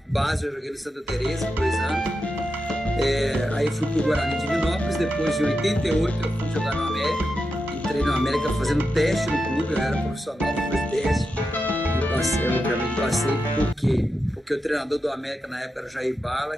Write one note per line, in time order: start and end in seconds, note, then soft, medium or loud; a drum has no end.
1.08 1.53 A1 medium
1.08 high bongo medium
1.08 high conga soft
1.08 high timbale medium
1.08 long guiro medium
1.08 claves medium
1.25 1.38 E3 medium
1.25 1.38 E4 medium
1.25 1.38 E5 medium
1.25 high conga soft
1.25 high timbale medium
1.41 1.54 A3 medium
1.41 1.54 A4 medium
1.41 1.54 C5 medium
1.41 1.48 E5 medium
1.41 high bongo medium
1.41 high conga medium
1.41 low timbale medium
1.41 short guiro medium
1.57 2.02 E2 medium
1.57 1.70 E3 medium
1.57 1.70 E4 medium
1.57 1.70 E5 medium
1.57 1.88 A5 loud
1.57 high bongo soft
1.57 high conga soft
1.57 high timbale loud
1.57 short guiro medium
1.57 claves medium
1.73 1.86 A3 medium
1.73 1.86 A4 medium
1.73 1.86 C5 medium
1.73 high bongo medium
1.73 high conga soft
1.73 long guiro medium
1.89 2.16 A3 medium
1.89 2.16 A4 medium
1.89 2.16 C5 medium
1.89 2.19 G5 loud
1.89 high bongo soft
1.89 high conga soft
1.89 high timbale medium
2.05 2.80 D2 medium
2.05 high bongo soft
2.05 low bongo medium
2.05 high conga medium
2.05 high timbale loud
2.05 low timbale medium
2.05 short guiro medium
2.05 claves medium
2.22 2.35 F3 medium
2.22 2.35 F4 medium
2.22 3.46 F5 medium
2.22 2.35 F5 medium
2.22 high bongo soft
2.22 high conga medium
2.22 short guiro medium
2.38 2.64 F3 medium
2.38 2.64 F4 medium
2.38 2.64 F5 medium
2.38 high bongo medium
2.38 high conga soft
2.38 high timbale medium
2.38 long guiro medium
2.54 high conga soft
2.54 high timbale medium
2.54 claves medium
2.70 2.83 A3 medium
2.70 2.84 A4 medium
2.70 2.84 D5 medium
2.70 high bongo medium
2.70 high conga medium
2.70 high timbale medium
2.70 low timbale medium
2.70 short guiro medium
2.85 3.30 A1 loud
2.85 3.12 F3 medium
2.85 3.12 F4 medium
2.85 3.12 F5 medium
2.85 high bongo soft
2.85 high conga soft
2.85 short guiro medium
3.02 high bongo medium
3.02 high conga soft
3.02 high timbale loud
3.02 long guiro medium
3.02 claves medium
3.18 3.31 A3 medium
3.18 3.31 A4 medium
3.18 3.31 D5 medium
3.18 high bongo soft
3.18 high conga soft
3.33 4.08 A1 medium
3.33 3.47 A3 medium
3.33 3.47 A4 medium
3.33 3.48 D5 medium
3.33 high bongo soft
3.33 low bongo medium
3.33 high conga soft
3.33 high timbale medium
3.33 low timbale medium
3.33 short guiro medium
3.50 3.77 A3 medium
3.50 3.77 A4 medium
3.50 3.77 C5 medium
3.50 high bongo soft
3.50 short guiro medium
3.66 high bongo medium
3.66 high conga soft
3.66 high timbale medium
3.66 long guiro medium
3.66 claves medium
3.83 3.96 E3 medium
3.83 3.96 E4 medium
3.83 3.96 E5 medium
3.83 high conga soft
3.83 high timbale medium
3.98 4.11 A3 medium
3.98 4.12 A4 medium
3.98 4.12 C5 medium
3.98 4.15 C5 medium
3.98 high bongo medium
3.98 high conga medium
3.98 low timbale medium
3.98 short guiro medium
4.14 4.59 E2 medium
4.14 4.28 E3 medium
4.14 4.28 E4 medium
4.14 4.28 E5 medium
4.14 4.45 F5 loud
4.14 high bongo soft
4.14 high conga soft
4.14 high timbale medium
4.14 short guiro medium
4.14 claves medium
4.31 4.44 A3 medium
4.31 4.44 A4 medium
4.31 4.45 C5 medium
4.31 high bongo medium
4.31 high conga soft
4.31 long guiro medium
4.47 4.73 A3 medium
4.47 4.74 A4 medium
4.47 4.74 C5 medium
4.47 4.81 E5 loud
4.47 high bongo soft
4.47 high conga soft
4.47 high timbale medium
4.62 5.38 D2 loud
4.62 high bongo soft
4.62 low bongo medium
4.62 high conga medium
4.62 high timbale loud
4.62 low timbale medium
4.62 short guiro medium
4.62 claves medium
4.79 4.93 F3 medium
4.79 4.93 F4 medium
4.79 6.08 D5 medium
4.79 4.93 F5 medium
4.79 high bongo soft
4.79 high conga medium
4.79 short guiro medium
4.95 5.22 F3 medium
4.95 5.22 F4 medium
4.95 5.22 F5 medium
4.95 high bongo medium
4.95 high conga soft
4.95 high timbale medium
4.95 long guiro medium
5.11 high conga soft
5.11 high timbale medium
5.11 claves medium
5.27 5.41 A3 medium
5.27 5.41 A4 medium
5.27 5.41 D5 medium
5.27 high bongo medium
5.27 high conga medium
5.27 high timbale medium
5.27 low timbale medium
5.27 short guiro medium
5.43 5.88 A1 medium
5.43 5.70 F3 medium
5.43 5.70 F4 medium
5.43 5.71 F5 medium
5.43 high bongo loud
5.43 high conga soft
5.43 short guiro medium
5.58 high bongo medium
5.58 high conga soft
5.58 high timbale medium
5.58 long guiro medium
5.58 claves medium
5.75 5.89 A3 medium
5.75 5.89 A4 medium
5.75 5.89 D5 medium
5.75 low bongo loud
5.75 high conga soft
5.91 6.66 A1 loud
5.91 6.05 A3 medium
5.91 6.05 A4 medium
5.91 6.06 D5 medium
5.91 high conga soft
5.91 high timbale medium
5.91 low timbale medium
5.91 short guiro medium
6.07 6.34 A3 medium
6.07 6.34 A4 medium
6.07 6.35 C5 medium
6.07 low bongo medium
6.07 short guiro medium
6.23 high bongo medium
6.23 high conga soft
6.23 high timbale loud
6.23 long guiro medium
6.23 claves medium
6.40 6.54 E3 medium
6.40 6.54 E4 medium
6.40 6.54 E5 medium
6.40 high conga soft
6.40 high timbale medium
6.55 6.69 A3 medium
6.55 6.69 A4 medium
6.55 6.70 C5 medium
6.55 6.72 A5 medium
6.55 high bongo medium
6.55 high conga medium
6.55 low timbale medium
6.55 short guiro medium
6.71 7.17 E2 medium
6.71 6.85 E3 medium
6.71 6.85 E4 medium
6.71 6.86 E5 medium
6.71 7.05 D6 loud
6.71 high bongo soft
6.71 high conga soft
6.71 high timbale medium
6.71 short guiro medium
6.71 claves medium
6.87 7.02 A3 medium
6.87 7.02 A4 medium
6.87 7.02 C5 medium
6.87 high bongo medium
6.87 high conga soft
6.87 long guiro medium
7.04 7.31 A3 medium
7.04 7.31 A4 medium
7.04 7.31 C5 medium
7.04 7.36 C6 medium
7.04 high bongo soft
7.04 high conga soft
7.04 high timbale medium
7.19 7.95 D2 loud
7.19 high bongo soft
7.19 low bongo medium
7.19 high conga medium
7.19 high timbale loud
7.19 low timbale medium
7.19 short guiro medium
7.19 claves medium
7.35 7.50 F3 medium
7.35 7.50 F4 medium
7.35 7.50 F5 medium
7.35 7.42 B5 medium
7.35 high bongo soft
7.35 high conga medium
7.35 short guiro medium
7.51 7.79 F3 medium
7.51 7.79 F4 medium
7.51 7.79 F5 medium
7.51 high bongo medium
7.51 high conga soft
7.51 high timbale medium
7.51 long guiro medium
7.68 high conga soft
7.68 high timbale medium
7.68 claves medium
7.84 7.98 A3 medium
7.84 7.98 A4 medium
7.84 7.98 D5 medium
7.84 7.91 A5 medium
7.84 high bongo medium
7.84 high conga medium
7.84 high timbale medium
7.84 low timbale medium
7.84 short guiro medium
8.00 8.45 D2 medium
8.00 8.27 F3 medium
8.00 8.27 F4 medium
8.00 8.28 F5 medium
8.00 8.30 D6 loud
8.00 high bongo soft
8.00 high conga soft
8.00 short guiro medium
8.16 high bongo medium
8.16 high conga soft
8.16 high timbale medium
8.16 long guiro medium
8.16 claves medium
8.33 8.46 A3 medium
8.33 8.47 A4 medium
8.33 8.47 D5 medium
8.33 8.63 C6 loud
8.33 high bongo soft
8.33 high conga soft
8.48 9.23 A1 loud
8.48 8.62 A3 medium
8.48 8.62 A4 medium
8.48 8.62 D5 medium
8.48 high bongo soft
8.48 low bongo medium
8.48 high conga soft
8.48 high timbale medium
8.48 low timbale medium
8.48 short guiro medium
8.64 8.91 A3 medium
8.64 8.91 A4 medium
8.64 8.91 C5 medium
8.64 8.72 B5 medium
8.64 high bongo soft
8.64 short guiro medium
8.80 high bongo medium
8.80 high conga soft
8.80 high timbale loud
8.80 long guiro medium
8.80 claves medium
8.96 9.10 E3 medium
8.96 9.10 E4 medium
8.96 9.10 E5 medium
8.96 high conga soft
8.96 high timbale medium
9.12 9.26 A3 medium
9.12 9.26 A4 medium
9.12 9.26 C5 medium
9.12 9.28 E5 loud
9.12 high bongo medium
9.12 high conga medium
9.12 low timbale medium
9.12 short guiro medium
9.28 9.73 E2 medium
9.28 9.42 E3 medium
9.28 9.42 E4 medium
9.28 9.43 E5 medium
9.28 9.58 A5 loud
9.28 high bongo soft
9.28 high conga soft
9.28 high timbale loud
9.28 short guiro medium
9.28 claves medium
9.45 9.58 A3 medium
9.45 9.58 A4 medium
9.45 9.59 C5 medium
9.45 high bongo medium
9.45 high conga soft
9.45 long guiro medium
9.59 9.88 A3 medium
9.59 9.88 A4 medium
9.59 9.88 C5 medium
9.59 high bongo soft
9.59 high conga soft
9.59 high timbale medium
9.76 10.06 D2 loud
9.76 9.92 G5 medium
9.76 high bongo soft
9.76 low bongo medium
9.76 high conga medium
9.76 high timbale loud
9.76 low timbale medium
9.76 short guiro medium
9.76 claves medium
9.92 10.07 F3 medium
9.92 10.07 F4 medium
9.92 10.07 F5 medium
9.92 9.99 G5 medium
9.92 high bongo soft
9.92 high conga medium
9.92 short guiro medium
10.40 10.53 D2 medium
10.40 10.51 F4 loud
10.40 10.52 A4 loud
10.40 10.51 D5 medium
10.40 10.51 A5 medium
10.40 low bongo loud
10.40 high conga medium
10.40 high timbale loud
10.40 long guiro loud
10.40 claves medium
10.56 10.69 D2 medium
10.56 10.68 F4 loud
10.56 10.67 A4 medium
10.56 10.68 D5 medium
10.56 10.67 A5 medium
10.56 low bongo loud
10.56 high conga loud
10.56 high timbale loud
10.56 long guiro medium
10.56 claves medium
10.72 10.85 D2 loud
10.72 10.83 F4 loud
10.72 10.83 A4 loud
10.72 10.83 D5 medium
10.72 10.84 A5 loud
10.72 low bongo medium
10.72 high conga medium
10.72 high timbale loud
10.72 long guiro loud
10.72 claves loud
11.04 11.17 D2 loud
11.04 11.15 F4 medium
11.04 11.14 A4 loud
11.04 11.15 D5 medium
11.04 11.16 A5 loud
11.04 low bongo medium
11.04 high conga medium
11.04 high timbale loud
11.04 long guiro loud
11.04 claves loud
11.37 12.07 C3 medium
11.37 cowbell loud
11.37 high conga soft
11.37 low agogo loud
11.37 long guiro medium
11.37 claves medium
11.52 11.66 A3 medium
11.52 11.66 A4 medium
11.52 11.66 C5 medium
11.52 11.98 C5 medium
11.52 11.98 E5 loud
11.52 cowbell medium
11.52 high conga soft
11.68 11.81 E3 medium
11.68 11.82 E4 medium
11.68 11.82 E5 medium
11.68 cowbell medium
11.68 high conga medium
11.68 low agogo medium
11.68 short guiro medium
11.84 12.29 E2 loud
11.84 12.11 A3 medium
11.84 12.11 A4 medium
11.84 12.11 C5 medium
11.84 high conga soft
11.84 low conga medium
11.84 low agogo loud
11.84 short guiro medium
11.84 claves medium
12.01 12.16 A4 medium
12.01 12.16 D5 loud
12.01 cowbell loud
12.01 high conga soft
12.01 low conga medium
12.01 long guiro medium
12.17 12.43 E3 medium
12.17 12.44 E4 loud
12.17 12.47 A4 medium
12.17 12.47 C5 loud
12.17 12.44 E5 loud
12.17 high conga soft
12.17 low agogo medium
12.32 13.07 D2 loud
12.32 cowbell medium
12.32 high conga soft
12.32 low timbale medium
12.32 low agogo loud
12.32 short guiro medium
12.32 claves medium
12.48 12.57 E3 medium
12.48 12.62 F3 medium
12.48 12.62 F4 medium
12.48 12.57 A4 medium
12.48 12.57 C5 loud
12.48 12.62 F5 medium
12.48 high conga medium
12.48 short guiro medium
12.64 12.81 F3 loud
12.64 12.91 F3 medium
12.64 12.91 F4 medium
12.64 13.10 F4 medium
12.64 13.10 A4 loud
12.64 12.92 F5 medium
12.64 cowbell loud
12.64 low agogo medium
12.64 long guiro medium
12.80 high conga soft
12.80 low agogo loud
12.80 claves medium
12.97 13.05 C3 medium
12.97 13.10 A3 medium
12.97 13.10 A4 medium
12.97 13.10 D5 medium
12.97 cowbell medium
12.97 high conga loud
12.97 short guiro medium
13.12 13.57 A1 loud
13.12 13.30 D3 medium
13.12 13.39 F3 medium
13.12 13.39 F4 medium
13.12 13.73 F4 medium
13.12 13.73 A4 medium
13.12 13.39 F5 medium
13.12 high conga loud
13.12 low agogo medium
13.12 short guiro medium
13.28 cowbell loud
13.28 high conga soft
13.28 low agogo loud
13.28 long guiro medium
13.28 claves medium
13.44 13.70 D3 medium
13.44 13.58 A3 medium
13.44 13.58 A4 medium
13.44 13.58 D5 medium
13.44 high conga soft
13.60 13.73 A1 loud
13.60 13.73 F3 medium
13.60 13.73 F4 medium
13.60 13.73 F5 medium
13.60 cowbell medium
13.60 high conga medium
13.60 low timbale medium
13.60 low agogo medium
13.60 short guiro medium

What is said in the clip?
Base eu joguei no Santa Teresa, dois anos. É, aí eu fui para o Guarani de Vinópolis. Depois de 88 eu fui jogar no América. Entrei no América fazendo teste no clube, eu era profissional, fui fazer teste. E passei, obviamente passei porque porque o treinador do América na época era Jair Bala,